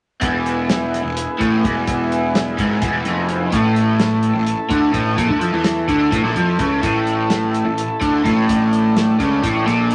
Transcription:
0.21 E1 E2 B3 E4 G#4, kick, closed hi-hat
0.46 closed hi-hat
0.69 snare, closed hi-hat
0.94 snare, closed hi-hat
1.04 E1 E2
1.17 closed hi-hat
1.39 A1 A2, kick, closed hi-hat
1.64 E1 E2, kick, closed hi-hat
1.87 kick, closed hi-hat
2.12 closed hi-hat
2.35 snare, closed hi-hat
2.58 G#1 G#2, kick, closed hi-hat
2.81 E1 E2, kick, closed hi-hat
3.05 F1 F2, closed hi-hat
3.29 closed hi-hat
3.52 A1 A2 A3 A4, kick, closed hi-hat
3.76 closed hi-hat
4.00 snare, closed hi-hat
4.23 closed hi-hat
4.34 A1 A2
4.47 closed hi-hat
4.70 D2 D3, kick, closed hi-hat
4.93 A1 A2, kick, closed hi-hat
5.17 A#1 A#2, kick, closed hi-hat
5.29 D2 D3, kick
5.40 F2 F3, closed hi-hat
5.53 E2 E3
5.64 snare, closed hi-hat
5.88 D2 D3, kick, closed hi-hat
6.12 A1 A2, kick, snare, closed hi-hat
6.24 A#1 A#2
6.36 F2 F3, closed hi-hat
6.59 C#2 C#3, kick, closed hi-hat
6.82 A1 A2, kick, closed hi-hat
7.07 closed hi-hat
7.30 snare, closed hi-hat
7.54 closed hi-hat
7.66 A1 A2
7.78 closed hi-hat
8.01 D2 D3, kick, closed hi-hat
8.24 A1 A2, kick, closed hi-hat
8.48 D4, kick, closed hi-hat
8.73 closed hi-hat
8.97 snare, closed hi-hat
9.20 C#2 C#3, kick, closed hi-hat
9.43 A1 A2, kick, closed hi-hat
9.66 A#1 A#2, snare, closed hi-hat
9.91 snare, closed hi-hat

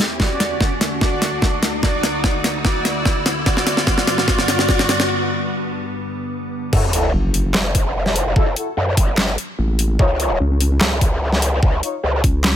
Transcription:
Already playing: E2 E3 B3 E4 G4, riser
0.20 D2 D3 A3 F#4 D5, kick, snare
0.40 snare, closed hi-hat
0.61 kick, snare
0.81 snare, closed hi-hat
1.01 F#4 D5, kick, snare
1.22 snare, closed hi-hat
1.42 kick, snare
1.63 snare, closed hi-hat
1.83 F#4 D5, kick, snare
2.03 snare, closed hi-hat
2.24 kick, snare
2.44 snare, closed hi-hat
2.65 F#4 D5, kick, snare
2.85 snare, closed hi-hat
3.05 kick, snare
3.26 snare, closed hi-hat
3.46 G2 D3 G3 B3 F#4 D5, kick, snare
3.57 snare
3.67 snare, closed hi-hat
3.77 snare
3.87 F#4 D5, kick, snare
3.98 snare
4.07 snare, closed hi-hat
4.18 snare
4.28 F#4 D5, kick, snare
4.39 snare
4.48 snare, closed hi-hat
4.59 snare
4.69 F#4 D5, kick, snare
4.79 snare
4.89 snare, closed hi-hat
5.00 snare
6.73 F#1 E4 F#4 A4, kick, crash, sub drop
6.93 E4 F#4 A4, closed hi-hat
7.14 F#1
7.34 closed hi-hat
7.54 F#1, snare, clap
7.75 kick, closed hi-hat
8.06 snare
8.16 closed hi-hat
8.36 F#1 E4 F#4 A4, kick
8.56 E4 F#4 A4, closed hi-hat
8.77 F#2
8.97 G1, kick, closed hi-hat
9.18 snare, clap
9.38 closed hi-hat
9.58 A1
9.79 closed hi-hat
9.99 C#2 D#4 F4 C#5, kick
10.20 D#4 F4 C#5, closed hi-hat
10.40 C#2
10.60 closed hi-hat
10.81 C#2, snare, clap
11.01 kick, closed hi-hat
11.32 snare
11.42 closed hi-hat
11.63 C#2, kick
11.83 D#4 F4 C#5, closed hi-hat
12.03 C#2
12.24 C#2, kick, closed hi-hat
12.44 snare, clap

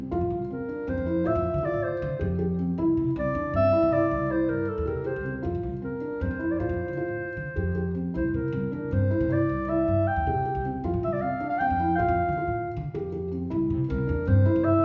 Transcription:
0.11 F2 F4
0.21 A2
0.30 C2
0.50 C4 A#4
0.68 D4
0.87 F2 C4 C5
0.98 F2
1.06 E4
1.24 A2 F4 E5
1.36 F2
1.54 D3
1.63 F4 D5
1.74 A2
1.83 C5
2.02 D3
2.19 F2 G4
2.39 G4
2.59 C4
2.78 C2 E4
2.97 C3
3.16 C2 C4 D5
3.35 E2 D4
3.54 G2 C4 E5
3.72 E4
3.82 C3
3.92 E4 D5
4.11 C2
4.30 E4 C5
4.49 G2 A#4
4.69 A4
4.78 E2
4.86 C3 G4 A#4
5.05 G4 C5
5.16 C2
5.24 C4
5.43 F2 F4
5.55 A2
5.63 C2
5.82 C4 A#4
6.01 D4
6.20 F2 C4 C5
6.31 F2
6.39 E4
6.51 D5
6.59 A2 F4 C5
6.69 F2
6.88 D3
6.97 F4
7.08 A2
7.37 D3
7.56 F2 G4
7.75 G4
7.95 C4
8.14 C2 E4 C5
8.27 C5
8.34 C3 A#4
8.53 C2 C4
8.72 E2 D4 A#4
8.91 G2 C4 C5
9.11 E4
9.20 C3
9.29 E4 D5
9.49 C2
9.68 E4 E5
9.88 G2
10.07 G5
10.16 E2
10.27 C3 G4
10.45 G4
10.55 C2
10.65 C4
10.84 F2 F4
10.94 A2
11.03 C2 E5
11.13 D5
11.21 C4 F5
11.40 D4
11.49 F5
11.59 F2 C4 G5
11.70 F2
11.80 E4
11.96 A2 F4 F5
12.08 F2
12.29 D3
12.38 F4
12.48 A2
12.77 D3
12.94 F2 G4
13.12 G4
13.31 C4
13.50 C2 E4
13.70 C3
13.88 C2 C4 A#4
14.07 E2 D4
14.26 G2 C4 C5
14.46 E4
14.56 C3
14.64 E4 E5

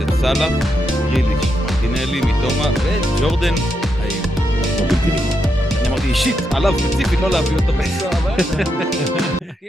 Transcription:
Already playing: D2 F3
0.07 C4 E4 F4 A4 C5 D5, kick
0.35 E5, open hi-hat, muted conga
0.49 D2
0.62 D5, kick, snare
0.76 high conga
0.88 D2 C4 E4 F4 C5, open hi-hat, muted conga
1.16 kick
1.42 kick, open hi-hat, high conga, low conga
1.57 muted conga
1.69 kick, snare, low conga
1.83 low conga
1.95 C2, open hi-hat, muted conga
2.10 high conga
2.22 G1 A#3 D4 F4 G4 A4 A#4, kick, closed hi-hat
2.48 D5, open hi-hat, muted conga
2.63 G1, closed hi-hat
2.75 C5, kick, snare, closed hi-hat
2.90 high conga
3.02 G1 A#3 D4 F4 A#4, open hi-hat, muted conga
3.17 closed hi-hat
3.30 A#4, kick, closed hi-hat
3.56 A#1, open hi-hat, high conga, low conga
3.71 closed hi-hat
3.83 kick, snare, closed hi-hat, low conga
3.98 low conga
4.10 open hi-hat
4.24 G1, cross-stick, closed hi-hat, high conga
4.36 A#3 D4 F4 A4 A#4 E5, kick, closed hi-hat
4.63 D5, open hi-hat, muted conga
4.78 G1, closed hi-hat
4.90 F1 E5, kick, snare, closed hi-hat
5.04 high conga
5.17 G1 A#3 D4 F4 A#4, open hi-hat, muted conga
5.31 closed hi-hat
5.44 D5, kick, closed hi-hat
5.71 D5, kick, open hi-hat, high conga, low conga
5.85 F1, closed hi-hat, muted conga
5.98 C5, kick, snare, closed hi-hat, low conga
6.12 G1, low conga
6.24 D4 C5, open hi-hat, muted conga
6.38 cross-stick, closed hi-hat, high conga
6.50 C2 A#3 D4 F4 G4 A#4, kick, closed hi-hat
6.78 open hi-hat, muted conga
6.92 C2, closed hi-hat
7.05 A#1 A#4, kick, snare, closed hi-hat
7.19 high conga
7.31 C2 A#3 D4 F4 A4, open hi-hat, muted conga
7.46 closed hi-hat
7.59 G4, kick, closed hi-hat
7.85 F2, open hi-hat, high conga, low conga
8.00 closed hi-hat
8.12 kick, snare, closed hi-hat, low conga
8.26 low conga
8.39 open hi-hat
8.52 D2, cross-stick, closed hi-hat, high conga
8.65 A3 C4 E4 F4 A4, closed hi-hat
8.86 D5
8.92 C5, open hi-hat, muted conga
9.07 closed hi-hat
9.19 snare, closed hi-hat
9.33 high conga

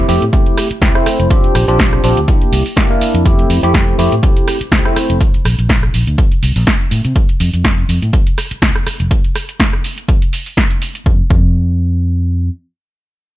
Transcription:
0.08 F2 A3 C4 E4 G4, open hi-hat, shaker
0.22 A2, closed hi-hat, shaker
0.33 A3 C4 E4 G4, kick, closed hi-hat, shaker
0.46 closed hi-hat, shaker
0.58 cross-stick, open hi-hat, shaker
0.71 muted fingered electric bass stroke, closed hi-hat, shaker
0.82 C2 A3 C4 E4 G4, kick, snare, closed hi-hat, shaker
0.95 A3 C4 E4 C5, cross-stick, shaker
1.06 muted fingered electric bass stroke, cross-stick, open hi-hat, shaker
1.20 F1, closed hi-hat, shaker
1.30 C4 D4 F4 G4, kick, closed hi-hat, shaker
1.44 muted fingered electric bass stroke, closed hi-hat, shaker
1.55 A#1, cross-stick, open hi-hat, shaker
1.68 A#1 C4 D4 F4 G4, closed hi-hat, shaker
1.79 kick, snare, closed hi-hat, shaker
1.93 cross-stick, shaker
2.03 A#1 C4 D4 F4 G4, open hi-hat, shaker
2.17 D2, closed hi-hat, shaker
2.28 A#3 D4 E4 G4, kick, closed hi-hat, shaker
2.41 muted fingered electric bass stroke, closed hi-hat, shaker
2.52 C2, open hi-hat, shaker
2.66 open hi-hat, shaker
2.76 A#3 D4 E4 G4, kick, snare, closed hi-hat, shaker
2.90 A#3 D4 E4 A#4, shaker
3.01 muted fingered electric bass stroke, open hi-hat, shaker
3.14 F2, closed hi-hat, shaker
3.25 A3 C4 E4 G4, kick, closed hi-hat, shaker
3.39 closed hi-hat, shaker
3.50 F2, open hi-hat, shaker
3.63 F2 A3 C4 E4 G4, closed hi-hat, shaker
3.74 kick, snare, closed hi-hat, shaker
3.88 shaker
3.98 F2 A3 C4 E4 G4, open hi-hat, shaker
4.12 A2, closed hi-hat, shaker
4.23 A3 C4 E4 G4, kick, closed hi-hat, shaker
4.37 closed hi-hat, shaker
4.48 cross-stick, open hi-hat, shaker
4.61 muted fingered electric bass stroke, closed hi-hat, shaker
4.72 C2 A3 C4 E4 G4, kick, snare, closed hi-hat, shaker
4.85 A3 C4 E4 C5, cross-stick, shaker
4.96 muted fingered electric bass stroke, cross-stick, open hi-hat, shaker
5.10 F1, closed hi-hat, shaker
5.20 kick, closed hi-hat, shaker
5.34 muted fingered electric bass stroke, closed hi-hat, shaker
5.45 A#1, cross-stick, open hi-hat, shaker
5.59 A#1, closed hi-hat, shaker
5.69 kick, snare, closed hi-hat, shaker
5.83 cross-stick, shaker
5.94 A#1, open hi-hat, shaker
6.07 D2, closed hi-hat, shaker
6.18 kick, closed hi-hat, shaker
6.32 muted fingered electric bass stroke, closed hi-hat, shaker
6.43 C2, open hi-hat, shaker
6.56 A#1, open hi-hat, shaker
6.67 kick, snare, closed hi-hat, shaker
6.80 shaker
6.91 A2, open hi-hat, shaker
7.05 C3, closed hi-hat, shaker
7.16 kick, closed hi-hat, shaker
7.29 closed hi-hat, shaker
7.40 F2, open hi-hat, shaker
7.54 F2, closed hi-hat, shaker
7.64 kick, snare, closed hi-hat, shaker
7.78 shaker
7.89 F2, open hi-hat, shaker
8.02 A2, closed hi-hat, shaker
8.13 kick, closed hi-hat, shaker
8.27 closed hi-hat, shaker
8.38 cross-stick, open hi-hat, shaker
8.51 muted fingered electric bass stroke, closed hi-hat, shaker
8.62 C2, kick, snare, closed hi-hat, shaker
8.75 cross-stick, shaker
8.87 muted fingered electric bass stroke, cross-stick, open hi-hat, shaker
9.00 F1, closed hi-hat, shaker
9.11 kick, closed hi-hat, shaker
9.24 closed hi-hat, shaker
9.35 cross-stick, open hi-hat, shaker
9.49 closed hi-hat, shaker
9.60 kick, snare, closed hi-hat, shaker
9.73 cross-stick, shaker
9.84 open hi-hat, shaker
9.98 closed hi-hat, shaker
10.08 kick, closed hi-hat, shaker
10.22 closed hi-hat, shaker
10.33 open hi-hat, shaker
10.46 open hi-hat, shaker
10.57 kick, snare, closed hi-hat, shaker
10.71 closed hi-hat, shaker
10.82 open hi-hat, shaker
10.95 closed hi-hat, shaker
11.06 F2, kick
11.30 F2, kick

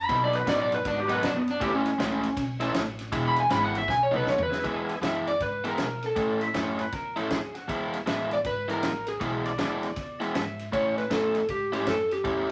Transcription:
Already playing: B5
0.09 B2 E3 F#3 G3 B3 C4 D#4 E4 G4, kick, snare, ride
0.24 D5
0.32 D#3 F#3 B3 D#4 F#4 B4, snare, ride
0.47 A2 B2 F#3 B3 D#4 D5, snare, ride
0.62 D5
0.72 B4, snare, ride
0.84 G#2 D#3 F#3 B3 D4 D#4 F#4, kick, snare, ride
1.00 G4
1.09 B2 F#3 B3 D#4 B4, snare, ride
1.22 F#2 D4, snare, ride
1.37 B3
1.47 D4, snare, ride
1.60 E2 A2 E3 A3 C#4 E4 G4 A4, kick, snare, ride
1.75 C#4
1.85 snare, ride
1.98 C#2 A2 A3 C#4 E4, snare, ride
2.23 snare, ride
2.37 B1, kick, snare, ride
2.59 A2 E3 A3 C#4 E4 A4, snare, ride
2.74 A1, snare, ride
2.99 snare, ride
3.12 E1 E3 G#3 B3 E4, kick, snare, ride
3.28 B5
3.36 G#5, snare, ride
3.50 G#1 E3 G#3 B3 E4 B5, snare, ride
3.64 F#5
3.75 E5, snare, ride
3.88 B1 G#5, kick, snare
4.03 C#5
4.11 B2 F#3 B3 D#4, mid tom
4.16 B4
4.26 D#2 C#5, snare
4.38 floor tom
4.43 B4
4.49 E3 G#3 B3 E4 G#4, snare
4.64 E2 E3 G#3 B3 E4, kick, snare, ride
4.88 muted upright bass stroke, snare, ride
5.02 F#2 E3 G#3 B3 E4 E5, snare, ride
5.27 D5, snare, ride
5.40 G#2 B4, kick, snare, ride
5.64 E3 G#3 B3 E4 A#4, snare, ride
5.78 B2, snare, ride
6.03 A4, snare, ride
6.16 A2 A3 C#4 E4, kick, snare, ride
6.41 E5, snare, ride
6.54 F#2 A2 A3 C#4 E4 C#5, snare, ride
6.79 B4, snare, ride
6.92 E2 A#4, kick, snare, ride
7.16 A2 A3 C#4 E4 A4, snare, ride
7.30 D#2 G#4, snare, ride
7.54 F#4, snare, ride
7.68 E2 E3 G#3 B3 E4, kick, snare, ride
7.93 snare, ride
8.06 A1 E3 G#3 B3 E4 E5, snare, ride
8.31 D5, snare, ride
8.44 G#1 B4, kick, snare, ride
8.68 E3 G#3 B3 E4 A#4, snare, ride
8.83 A1, snare, ride
9.07 G#4, snare, ride
9.20 B1 E3 G#3 B3 E4, kick, snare, ride
9.45 D5, snare, ride
9.58 D#2 E3 G#3 B3 E4 D5, snare, ride
9.83 snare, ride
9.96 E2, kick, snare, ride
10.20 E3 G#3 B3 E4 E5, snare, ride
10.35 G#2 E5, snare, ride
10.59 snare, ride
10.72 A2 A3 C#4 E4 C#5, kick, snare, ride
10.98 B4, snare, ride
11.10 E2 A2 A3 C#4 E4 A4, snare, ride
11.35 snare, ride
11.48 G#2 G4, kick, snare, ride
11.72 A2 A3 C#4 E4 G4, snare, ride
11.87 F#2 A4, snare, ride
12.11 G4, snare, ride
12.24 E2 A2 A3 C#4 E4, kick, snare, ride

